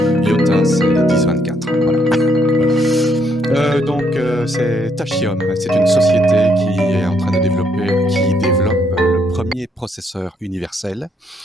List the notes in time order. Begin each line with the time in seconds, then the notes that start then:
Already playing: C#3 F3 D#4 B4
0.04 C#3 F3 A#3
0.10 A#3
0.15 C#3 F3 A#3
0.24 C#3 F3 A#3 B3 G#4
0.33 C#3 F3 A#3
0.39 A#3 D#4 B4
0.43 C#3 F3
0.48 A#3
0.52 C#3 F3 A#3 C#4 A#4
0.61 C#3 F3 A#3
0.70 C#3 F3 A#3
0.77 C#3 F3 A#3 B4
0.82 A#3 D#4
0.89 C#3 F3 A#3
0.95 F3 A#3 F#4 D#5
1.00 C#3
1.10 C#3 F3 B3 F4 C#5
1.67 B2 D#3 A#3 D#4 B4
1.74 B2 D#3 A#3 D#4 B4
1.81 A#3 D#4 B4
1.86 B2 D#3 B4
1.90 D#3 A#3 D#4 B4
1.96 B2 A#3 D#4
2.00 D#3 B4
2.05 B2 A#3 D#4 B4
2.11 D#3 A#3 D#4 B4
2.16 B2
2.20 D#3 A#3 D#4 B4
2.26 B2 D#3 A#3 D#4 B4
2.35 B2 D#3 A#3 D#4 B4
2.42 B2 D#3 A#3 D#4 B4
2.49 D#3 A#3 B4
2.53 B2 D#4 B4
2.59 D#3 A#3 D#4
2.63 B2 A#3 B4
2.68 D#3 D#4 B4
2.74 B2 D#3 A#3 D#4 B4
2.83 B2 D#3 A#3 D#4 B4
2.91 B2 D#3 A#3 D#4 B4
2.98 B2 A#3 D#4 B4
3.02 D#3 B4
3.08 B2 D#3 A#3
3.15 D#3 A#3
3.21 B2 A#3
3.28 B2 D#3 A#3
3.35 D#3
3.44 B2 D#3 C#4 B4
3.52 B2 D#3 C#4
3.59 D#3 C#4
3.63 B2 C#4
3.68 D#3 G#4
3.73 B2 D#3 C#4
3.83 B2 D#3 C#4
3.91 B2 D#3 C#4
3.99 B2 D#3 C#4 A#4
4.08 D#3 C#4
4.13 B2 C#4
4.19 B2 D#3
4.24 D#3 C#4
4.31 B2 C#4
4.35 D#3
4.40 B2 D#3 C#4
4.54 B2 D#3 C#4 B4
5.11 G#2 F#3 C#4 C#5
5.40 A#4
5.69 G#2 F#3 C#4 D#5
5.75 G#2 F#3 C#4 D#5
5.82 F#3 C#4 D#5
5.90 G#2 C#4 D#5
5.95 F#3 C#4 D#5
6.00 G#2 D#5
6.05 F#3 C#4
6.10 G#2 F#3 D#5
6.14 C#4 D#5
6.20 G#2 F#3 C#4 D#5
6.29 G#2 F#3 C#4 D#5
6.37 G#2 C#4 D#5
6.41 F#3 C#4 D#5
6.50 G#2 F#3 C#4
6.58 G#2 F#3 C#4
6.67 F#3 C#4
6.78 G2 F#3 B3 D5
6.87 G2 F#3 B3
6.95 F#3 B3
7.00 G2 B3
7.04 F#3
7.11 G2 F#3 B3
7.19 G2 F#3 B3
7.26 B3
7.31 G2 F#3 B3 C#5
7.41 G2 F#3 B3
7.49 G2 F#3 B3
7.57 F#3 B3
7.63 G2 F#3 B3
7.73 G2 F#3 B3
7.82 G2 F#3 B3
7.88 F#3 B3 B4
7.94 G2 F#3
8.00 B3
8.04 G2 F#3 B3
8.13 G2 F#3 B3 C#5
8.23 G2 F#3 B3
8.32 G2 F#3 B3
8.43 F2 G3 C4 C5
8.70 B4
8.97 F2 G3 C4 A4